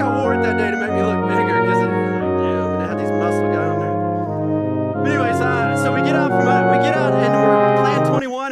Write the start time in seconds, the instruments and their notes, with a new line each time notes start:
Already playing: bass trombone G#2, trombone C#4, trumpet G#4, cornet F5
0.23 bass trombone F#2, trombone A#3, trumpet A#4, cornet F#5
0.88 bass trombone F#2, trombone F#3, trumpet A#4, cornet D#5
1.22 bass trombone G#2, cornet A#4
1.55 bass trombone A#2, trombone F#3
1.86 bass trombone G#2, cornet C#5
2.19 bass trombone F#2, trumpet D#4, cornet D#5
2.88 bass trombone G#2, trombone G#3, trumpet F4, cornet C#5
3.58 trombone D#3
3.91 trombone F3
4.26 bass trombone G#2, trombone D#3, trumpet D#4, cornet D#5
4.61 trombone C3
4.94 bass trombone G#2, trombone C#3, trumpet F4, cornet F5
5.28 bass trombone F#2, trombone C#3
5.62 bass trombone G#2, trumpet C#4
5.95 bass trombone C#3, trombone F3
6.29 bass trombone A#2, trombone F#3, trumpet C#4, cornet F#5
6.61 bass trombone A#2
6.94 bass trombone C3, trombone G#3, trumpet C4, cornet D#5
7.27 bass trombone C#3
7.59 bass trombone C3
7.93 bass trombone C3, trombone D#3